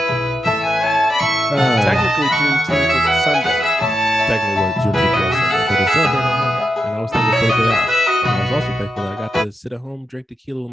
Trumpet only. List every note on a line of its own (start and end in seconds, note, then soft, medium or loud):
0.00 0.29 E4 medium
0.45 0.64 A4 medium
0.66 0.82 B4 medium
0.81 1.09 C#5 medium
1.09 1.22 D5 medium
1.20 1.49 E5 medium
1.56 1.78 A4 medium
1.77 1.93 B4 medium
1.93 2.23 D#5 medium
2.23 2.32 D#5 medium
2.30 2.60 F#5 medium
2.69 2.91 E4 medium
2.89 3.07 G#4 medium
3.05 3.35 B4 medium
3.35 3.43 B4 medium
3.44 3.62 B4 medium
3.63 3.79 G#4 medium
3.81 4.72 C#5 medium
4.94 5.17 E4 medium
5.15 5.34 F#4 medium
5.33 5.53 G#4 medium
5.52 5.67 A4 medium
5.68 5.89 B4 medium
5.87 6.06 G#4 medium
6.05 6.61 B3 medium
7.13 7.34 D#4 medium
7.33 7.52 E4 medium
7.51 7.72 F#4 medium
7.70 7.87 G#4 medium
7.88 8.08 B4 medium
8.07 8.23 F#4 medium
8.23 8.76 B3 medium
9.34 9.45 E4 medium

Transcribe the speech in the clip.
uh, technically Juneteenth was Sunday. technically was Juneteenth was Mhm. Sunday, but it was celebrated on Monday, and I was thankful for the day off. And I was also thankful that I got to sit at home, drink tequila with